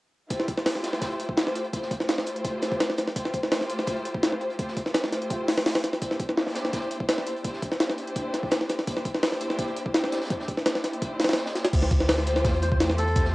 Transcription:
0.30 string section A3 E4 F4 G4 C5, kick, closed hi-hat
0.40 snare
0.48 kick, closed hi-hat
0.57 string section A3 E4 F4 G4 C5, snare
0.66 snare, closed hi-hat, open hi-hat
0.75 snare
0.83 snare, closed hi-hat
0.93 snare, closed hi-hat
1.01 kick, snare, closed hi-hat
1.10 closed hi-hat
1.20 closed hi-hat
1.29 kick
1.37 string section A3 E4 F4 G4 C5, snare, closed hi-hat
1.47 snare
1.55 closed hi-hat
1.64 closed hi-hat
1.73 string section A3 E4 F4 G4 C5, kick, closed hi-hat
1.82 snare
1.91 kick, closed hi-hat
2.00 string section A3 E4 F4 G4 C5, snare
2.08 snare, closed hi-hat
2.18 snare
2.26 closed hi-hat
2.36 closed hi-hat
2.44 kick, closed hi-hat
2.62 snare, closed hi-hat
2.72 kick, closed hi-hat
2.80 snare, closed hi-hat
2.90 snare
2.98 snare, closed hi-hat
3.08 snare, closed hi-hat
3.16 string section A3 E4 F4 G4 C5, kick, closed hi-hat
3.25 snare
3.33 kick, closed hi-hat
3.43 string section A3 E4 F4 G4 C5, snare
3.52 snare, closed hi-hat, open hi-hat
3.61 snare
3.70 closed hi-hat
3.79 snare, closed hi-hat
3.87 kick, closed hi-hat
3.96 closed hi-hat
4.05 closed hi-hat
4.15 kick
4.23 string section A3 E4 F4 G4 C5, snare, closed hi-hat
4.32 snare
4.41 closed hi-hat
4.50 closed hi-hat
4.59 string section A3 E4 F4 G4 C5, kick, closed hi-hat
4.68 snare
4.77 kick, closed hi-hat
4.86 string section A3 E4 F4 G4 C5, snare
4.94 snare, closed hi-hat
5.03 snare
5.12 snare, closed hi-hat
5.22 closed hi-hat
5.30 kick, closed hi-hat
5.47 snare, closed hi-hat, open hi-hat
5.57 snare, closed hi-hat, open hi-hat
5.66 snare, closed hi-hat, open hi-hat
5.75 snare, open hi-hat
5.84 snare, closed hi-hat
5.93 snare, closed hi-hat
6.02 string section A#3 D4 E4 G4 C5, kick, closed hi-hat
6.11 snare
6.20 kick, closed hi-hat
6.29 string section A#3 D4 E4 G4 C5, snare
6.37 snare, closed hi-hat, open hi-hat
6.47 snare
6.55 snare, closed hi-hat
6.65 snare, closed hi-hat
6.73 kick, snare, closed hi-hat
6.82 closed hi-hat
6.91 closed hi-hat
7.00 kick
7.09 string section A#3 D4 E4 G4 C5, snare, closed hi-hat
7.18 snare
7.27 closed hi-hat
7.36 closed hi-hat
7.44 string section A#3 D4 E4 G4 C5, kick, closed hi-hat
7.54 snare
7.62 kick, closed hi-hat
7.72 string section A#3 D4 E4 G4 C5, snare
7.80 snare, closed hi-hat
7.90 snare
7.98 closed hi-hat
8.08 closed hi-hat
8.16 kick, closed hi-hat
8.34 snare, closed hi-hat
8.43 kick, closed hi-hat
8.51 snare, closed hi-hat
8.61 snare
8.69 snare, closed hi-hat
8.79 snare, closed hi-hat
8.87 string section A#3 D4 E4 G4 C5, kick, closed hi-hat
8.97 snare
9.05 kick, closed hi-hat
9.14 string section A#3 D4 E4 G4 C5, snare
9.23 snare, closed hi-hat, open hi-hat
9.32 snare
9.41 closed hi-hat
9.50 snare, closed hi-hat
9.59 kick, closed hi-hat
9.68 closed hi-hat
9.77 closed hi-hat
9.86 kick
9.94 string section A#3 D4 E4 G4 C5, snare, closed hi-hat
10.04 snare
10.12 snare, closed hi-hat
10.21 snare, closed hi-hat
10.25 snare, closed hi-hat
10.30 string section A#3 D4 E4 G4 C5, kick, closed hi-hat
10.39 snare
10.48 kick, closed hi-hat
10.57 string section A#3 D4 E4 G4 C5, snare
10.66 snare, closed hi-hat
10.75 snare
10.84 snare, closed hi-hat
10.93 closed hi-hat
11.02 kick, closed hi-hat
11.20 snare, closed hi-hat, open hi-hat
11.24 snare, open hi-hat
11.29 snare, closed hi-hat, open hi-hat
11.33 snare, open hi-hat
11.38 snare, closed hi-hat
11.46 snare, closed hi-hat
11.55 snare, closed hi-hat
11.65 snare, closed hi-hat
11.73 sub bass D2, string section A3 E4 F4 G4 C5, kick, closed hi-hat, crash
11.82 snare
11.91 kick, closed hi-hat
12.00 string section A3 E4 F4 G4 C5, snare
12.09 snare, closed hi-hat, open hi-hat
12.18 snare
12.27 closed hi-hat
12.36 snare, closed hi-hat
12.44 sub bass E2, kick, snare, closed hi-hat
12.54 closed hi-hat
12.62 melodica C5, closed hi-hat
12.72 melodica C5, kick
12.80 string section A3 E4 F4 G4 C5, snare, closed hi-hat
12.90 snare
12.98 melodica A4, closed hi-hat
13.08 closed hi-hat
13.15 string section A3 E4 F4 G4 C5, kick, closed hi-hat
13.25 snare

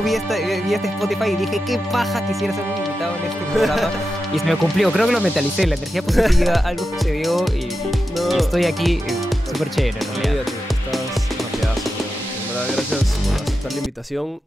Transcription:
Already playing: string section G2 G3 D4, horn section G3 D4 G4 D5, downlifter
0.09 closed hi-hat
0.23 closed hi-hat
0.46 closed hi-hat
0.55 closed hi-hat
0.69 closed hi-hat
0.92 closed hi-hat
1.01 closed hi-hat
1.15 closed hi-hat
1.38 closed hi-hat
1.47 closed hi-hat
1.84 closed hi-hat
1.93 horn section G3 D4 G4 D5, closed hi-hat, riser
2.07 closed hi-hat
2.40 closed hi-hat
2.54 closed hi-hat
2.77 closed hi-hat
2.86 closed hi-hat
3.32 closed hi-hat
3.69 closed hi-hat
3.78 closed hi-hat
3.92 closed hi-hat
4.15 closed hi-hat
4.24 closed hi-hat
4.38 closed hi-hat
4.61 closed hi-hat
4.70 closed hi-hat
4.85 closed hi-hat
5.08 closed hi-hat
5.17 closed hi-hat
5.54 closed hi-hat
5.63 string section G2 G3 D4, kick, snare, closed hi-hat, riser
5.77 closed hi-hat
5.86 open hi-hat
6.09 kick, snare, closed hi-hat
6.23 closed hi-hat
6.32 open hi-hat
6.46 horn section G3 D4 G4 D5, closed hi-hat
6.55 kick, snare, closed hi-hat
6.78 soft synth lead A#4, open hi-hat
6.92 horn section G3 D4 G4 D5, soft synth lead A#4
7.01 kick, snare, closed hi-hat
7.24 open hi-hat
7.38 closed hi-hat
7.47 kick, snare, closed hi-hat
7.61 closed hi-hat
7.70 open hi-hat
7.84 soft synth lead G4
7.93 soft synth lead G4, kick, snare, closed hi-hat
8.08 closed hi-hat
8.16 open hi-hat
8.31 horn section G3 D4 G4 D5, closed hi-hat
8.39 kick, snare, closed hi-hat
8.54 closed hi-hat
8.63 open hi-hat
8.77 horn section G3 D4 G4 D5, closed hi-hat
8.86 kick, snare, closed hi-hat
9.00 horn section G3 D4 G4 D5, closed hi-hat
9.09 soft synth lead F4, open hi-hat
9.23 closed hi-hat
9.32 string section C4, kick, snare, closed hi-hat
9.46 closed hi-hat
9.55 snare, open hi-hat
9.78 kick, snare, closed hi-hat
9.92 closed hi-hat
10.01 snare, open hi-hat
10.15 horn section G3 D4 G4 D5, closed hi-hat
10.24 kick, snare, closed hi-hat
10.47 snare, open hi-hat
10.70 kick, snare, closed hi-hat
10.93 snare, open hi-hat
11.08 horn section G3 D4 G4 D5, closed hi-hat
11.16 horn section G3 D4 G4 D5, kick, snare, closed hi-hat
11.31 snare, closed hi-hat
11.40 snare, open hi-hat
11.54 snare
11.63 horn section G3 D4 G4 D5, kick, snare, closed hi-hat
11.77 snare, closed hi-hat
11.86 snare, open hi-hat
12.00 snare, closed hi-hat
12.69 snare
12.78 snare
12.92 snare
13.01 wobble bass G1, string section D3 G3 D4, kick, closed hi-hat, crash
13.15 closed hi-hat
13.24 open hi-hat
13.38 closed hi-hat
13.47 kick, snare, closed hi-hat
13.61 closed hi-hat
13.70 open hi-hat

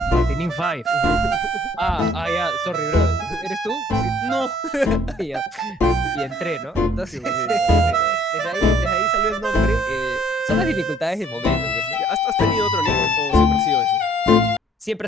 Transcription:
Already playing: bandoneon F5
0.01 upright bass A1
0.06 upright bass A#1
0.11 upright bass B1, nylon-string guitar B2 D3 B3 D4 F4, bandoneon E5
0.50 bandoneon D5
0.62 bandoneon E5
0.86 bandoneon F5
1.03 upright bass F1, nylon-string guitar B2 D3 B3 D4 F4
1.31 bandoneon G5
1.78 upright bass C#2, bandoneon F5
1.88 upright bass D2
1.93 upright bass D#2
1.98 upright bass E2, nylon-string guitar E3 A3 B3 E4, bandoneon E5
2.25 bandoneon D5
2.73 bandoneon E5
2.93 upright bass E2, nylon-string guitar B2 E3 G#3 B3 E4
3.20 bandoneon G#5
3.45 bandoneon G#5
3.69 bandoneon A5
3.90 upright bass A1, nylon-string guitar E3 A3 C4 E4, bandoneon G5
4.29 bandoneon F5
4.40 bandoneon E5
4.85 upright bass E1, nylon-string guitar E3 A3 C4 E4
5.35 bandoneon G5
5.59 bandoneon A5
5.80 upright bass B1, nylon-string guitar B2 D3 B3 D4 F4, bandoneon G5
6.17 bandoneon F5
6.31 bandoneon E5
6.75 upright bass F1, nylon-string guitar B2 D3 B3 D4 F4
7.24 bandoneon E5
7.48 bandoneon F5
7.68 upright bass E2, nylon-string guitar B2 D3 G#3 B3 E4
7.93 bandoneon E5
8.39 bandoneon D5
8.45 bandoneon C5
8.53 bandoneon D5
8.61 upright bass B1, nylon-string guitar B2 D3 G#3 B3 E4
8.86 bandoneon E5
9.32 bandoneon D5
9.44 bandoneon C5
9.54 upright bass A1, nylon-string guitar E3 A3 C4 E4
10.48 upright bass E1, nylon-string guitar E3 A3 C4 E4
11.23 violin D5
11.44 upright bass C2, nylon-string guitar C3 E3 G3 B3 E4, violin E5
11.94 violin G5
12.39 upright bass G1, nylon-string guitar C3 E3 G3 B3 E4, violin B5
12.86 upright bass C2, nylon-string guitar C3 E3 G3 B3 E4, violin A5
13.32 upright bass D2, nylon-string guitar D3 A3 C4 F4, violin G5
14.02 violin F5
14.26 upright bass A1, nylon-string guitar D3 A3 C4 F4

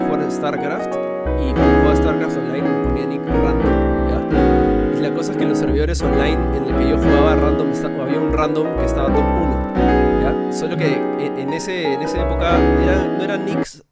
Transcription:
Already playing: upright piano F#3 B3 C#4 D#4 E4 G#4
0.00 upright piano F#4
0.58 upright piano A#4 F#5
0.79 upright piano F#4 D#5
0.91 upright piano C#5
1.25 sub bass C2, upright piano D#4 B4
1.48 upright piano B3 G#4
1.56 sub bass C#2, upright piano E3 B3 C#4
1.61 upright piano D#4 G#4
2.58 upright piano E3 B3 C#4
2.63 upright piano D#4 G#4
2.84 sub bass B1
3.27 sub bass A#1, upright piano E3 B3 C#4
3.32 upright piano D#4 A#4
3.60 sub bass C2, upright piano E3 A3 C4
3.65 upright piano D4 G4
3.98 sub bass C2
4.30 sub bass B1, upright piano D#3 G#3 B3
4.35 upright piano C#4 F#4
4.66 sub bass G#1
5.34 upright piano D#3 G#3 B3
5.39 upright piano C#4 D#4
5.68 sub bass C#2
6.00 sub bass A#1, upright piano E3 G#3 B3
6.05 upright piano C#4 G4
6.13 upright piano G#4
6.24 sub bass B1
6.36 sub bass B1
6.68 sub bass B1, upright piano E3 G#3 B3
6.74 upright piano C#4 E4
6.93 sub bass C2
7.02 sub bass C#2, upright piano E3 B3 C#4
7.07 upright piano D#4 G#4
8.06 upright piano E3 B3 C#4
8.11 upright piano D#4 A#4
8.29 sub bass B1
8.42 upright piano D#4 B4
8.65 upright piano F#4 D#5
8.75 sub bass A#1, upright piano E4 C#5
8.99 upright piano D#4 B4
9.08 sub bass C2, upright piano G3 C4 D4
9.13 upright piano E4 A4
9.43 sub bass C2
9.75 sub bass B1, upright piano F#3 B3 C#4
9.80 upright piano D#4 F#4
9.88 upright piano G#4
10.11 sub bass G#1
10.78 upright piano F#3 B3 C#4
10.84 upright piano D#4 G4
10.92 upright piano G#4
11.48 upright piano A#5
11.84 upright piano C#4 A#4 G#5
12.05 upright piano D#4 B4
12.16 sub bass C2, upright piano C#5 E5
12.39 upright piano F#4 D#5
12.49 sub bass C#2, upright piano E3 B3 C#4
12.54 upright piano D#4 G#4
13.50 upright piano E3 B3 C#4
13.56 upright piano D#4 G#4

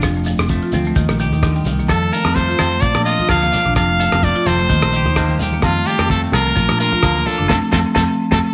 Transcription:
Already playing: clean electric guitar F4
0.02 fingered electric bass F1, clean electric guitar F2, marimba F3, kick, cross-stick, shekere
0.14 marimba A3, shekere
0.24 marimba F3, muted clean electric guitar stroke, closed hi-hat, shekere
0.38 fingered electric bass F1, marimba C4, cross-stick, shekere
0.49 clean electric guitar F3 A3, kick, high conga, shekere
0.61 marimba F4, shekere
0.72 fingered electric bass D2, marimba F3, clean electric guitar C4, closed hi-hat, high conga, low conga, shekere
0.85 marimba A3, shekere
0.95 fingered electric bass D#2, marimba D#3, clean electric guitar D#3, kick, shekere
1.08 fingered electric bass A#1, marimba A#3, cross-stick, shekere
1.19 marimba D#3, clean electric guitar G4, closed hi-hat, shekere
1.31 fingered electric bass D#2, marimba D#4, high conga, low conga, shekere
1.43 clean electric guitar D3, marimba D#3, kick, cross-stick, shekere
1.55 marimba G3, high conga, shekere
1.65 fingered electric bass C2, clean electric guitar D#3, closed hi-hat, low conga, shekere
1.79 marimba A#3, high conga, shekere
1.88 clean electric guitar F2, fingered electric bass F2, marimba F3, trumpet A4, kick, cross-stick, low agogo, shekere
2.03 marimba A3
2.13 marimba F3, clean electric guitar A4, trumpet A#4, closed hi-hat, shekere
2.25 fingered electric bass F2, marimba C4, cross-stick, low agogo
2.35 clean electric guitar F3 A3, trumpet C5, kick, high conga, shekere
2.48 marimba F4, shekere
2.59 fingered electric bass F2, marimba F3, clean electric guitar C4, cross-stick, closed hi-hat, high conga, low agogo, shekere
2.72 marimba A3, shekere
2.81 fingered electric bass A#1, marimba F3, trumpet D5, muted clean electric guitar stroke, kick, shekere
2.95 fingered electric bass A#2, marimba D4, cross-stick, low agogo
3.05 marimba F3, clean electric guitar F4, trumpet D#5, closed hi-hat, shekere
3.19 marimba F4, high conga, low conga, shekere
3.28 fingered electric bass D2, clean electric guitar F3 A#3, marimba F3, trumpet F5, kick, cross-stick, low agogo, shekere
3.42 marimba A#3, high conga, shekere
3.52 clean electric guitar D4, closed hi-hat, low conga, shekere
3.65 fingered electric bass A#1, marimba D4, high conga
3.75 fingered electric bass F1, clean electric guitar F2, marimba F3, trumpet F5, kick, cross-stick, low agogo, shekere
3.89 marimba A3
3.99 marimba F3, clean electric guitar A4, closed hi-hat, shekere
4.12 fingered electric bass F1, marimba C4, cross-stick, low agogo
4.23 clean electric guitar F3 A3, trumpet D5, kick, high conga, shekere
4.35 marimba F4, shekere
4.46 fingered electric bass F1, marimba F3, clean electric guitar C4, trumpet C5, closed hi-hat, high conga, low conga, low agogo, shekere
4.59 marimba A3, shekere
4.69 fingered electric bass D#2, marimba D#3, clean electric guitar D#3, kick, shekere
4.82 fingered electric bass A#1, marimba A#3, cross-stick, low agogo
4.92 marimba D#3, clean electric guitar G4, closed hi-hat, shekere
5.05 fingered electric bass D#2, marimba D#4, high conga, low conga, shekere
5.16 marimba D#3, clean electric guitar A#3, muted clean electric guitar stroke, kick, cross-stick, low agogo, shekere
5.29 marimba G3, high conga, shekere
5.39 fingered electric bass D#2, clean electric guitar G4, closed hi-hat, low conga, shekere
5.52 marimba A#3, high conga
5.62 fingered electric bass F2, clean electric guitar F2, marimba F3, trumpet F4, kick, cross-stick, low agogo, shekere
5.77 marimba A3
5.86 marimba F3, clean electric guitar F4, trumpet G4, closed hi-hat, shekere
5.99 fingered electric bass F2, marimba C4, cross-stick, low agogo
6.10 clean electric guitar A3 C4, trumpet A4, kick, high conga, shekere
6.24 shekere
6.32 fingered electric bass C2, marimba F3, clean electric guitar F4, trumpet A#4, cross-stick, closed hi-hat, high conga, low conga, low agogo, shekere
6.46 marimba A3, shekere
6.56 fingered electric bass A#1, clean electric guitar A#2, marimba F3, kick, shekere
6.69 fingered electric bass A#2, marimba D4, cross-stick, low agogo
6.79 marimba F3, clean electric guitar F4, trumpet A#4, closed hi-hat, shekere
6.92 marimba F4, high conga, low conga, shekere
7.03 fingered electric bass D2, clean electric guitar F3 A#3, marimba F3, kick, cross-stick, low agogo, shekere
7.16 marimba A#3, high conga, shekere
7.26 clean electric guitar D4, trumpet A4, closed hi-hat, low conga, shekere
7.38 fingered electric bass F#1, marimba D4, high conga
7.48 fingered electric bass F2, marimba F3 A3 C4, clean electric guitar F3 A3 C4, trumpet A4, kick, snare, low conga, low agogo, shekere
7.71 fingered electric bass F2, clean electric guitar F3 A3 C4, marimba F3 A3 C4, trumpet A4, kick, snare, low conga, low agogo, shekere
7.95 fingered electric bass F2, marimba F3 A3 C4, clean electric guitar F3 A3 C4, trumpet A4, kick, snare, low conga, low agogo, shekere
8.31 fingered electric bass F2, marimba F3 A3 C4, clean electric guitar F3 A3 C4, trumpet A4, kick, snare, low conga, low agogo, shekere

